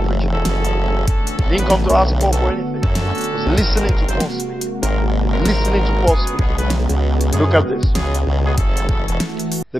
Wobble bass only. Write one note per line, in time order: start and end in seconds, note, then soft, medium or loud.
0.00 0.25 F#1 medium
0.25 0.43 F1 medium
0.45 1.06 F#1 medium
1.39 1.86 A1 medium
1.89 2.49 B1 loud
2.83 3.11 F#2 medium
3.46 3.56 B1 loud
3.58 4.05 G#1 loud
4.08 4.18 F#1 loud
4.82 5.25 G#1 loud
5.25 5.43 G1 loud
5.45 6.05 G#1 medium
6.39 6.86 B1 medium
6.89 7.30 C#2 loud
7.32 7.62 F#2 loud
7.95 8.24 C#2 medium
8.26 8.56 C#2 medium
8.57 9.05 F#1 loud
9.08 9.18 E1 loud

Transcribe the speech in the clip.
preaching. He didn't come to ask Paul for anything. He was listening to Paul speaking. Listening to Paul speaking. Look at this. The